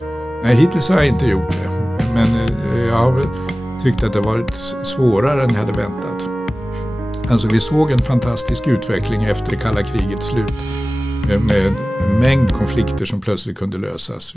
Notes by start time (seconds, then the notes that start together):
Already playing: D#2 D#3 A#3 D#4
0.00 A#4
0.49 F#4
0.99 D#2 A#4
1.48 F#2 D#4, snare
1.98 C#2 F#4 C5, snare
2.24 snare
2.48 F#1 F#3 C#5, kick, floor tom
2.98 C#4 A#4
3.23 floor tom
3.47 F#3, cross-stick
3.98 C5, kick
4.23 floor tom
4.48 C#4 C#5, kick, floor tom
4.98 C#2 G#4
5.48 F#3, cross-stick
5.74 floor tom
5.98 C#4 A#4
6.48 G#1 G#3, floor tom
6.98 D#4
7.24 floor tom
7.48 G#4 A#4, cross-stick
7.98 C5, kick
8.23 floor tom
8.48 D#4, kick
8.99 G#1 G#4
9.27 F#4
9.48 C2 G#4, cross-stick
9.73 floor tom
9.99 G#1 G#3, kick
10.03 G#4
10.48 C#2 C#3, kick, floor tom, crash
11.23 C#2, floor tom
11.48 A#4, snare, tambourine
11.74 C5
12.00 F2
12.25 floor tom
12.49 C#2 C4 C#4 F4 G#4, kick
12.75 G#4